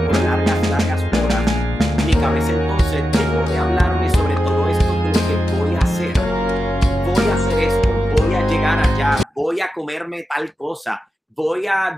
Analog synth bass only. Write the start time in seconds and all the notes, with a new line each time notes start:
0.11 F2
1.12 A#1
1.80 D2
2.13 D#2
3.80 E2
4.14 F2
5.81 F2
6.16 F#1
7.84 G1
8.18 G#1
9.19 A1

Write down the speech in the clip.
por largas, largas horas, mi cabeza entonces dejó de hablarme sobre todo esto de lo que voy a hacer voy a hacer esto, voy a llegar allá, voy a comerme tal cosa, voy a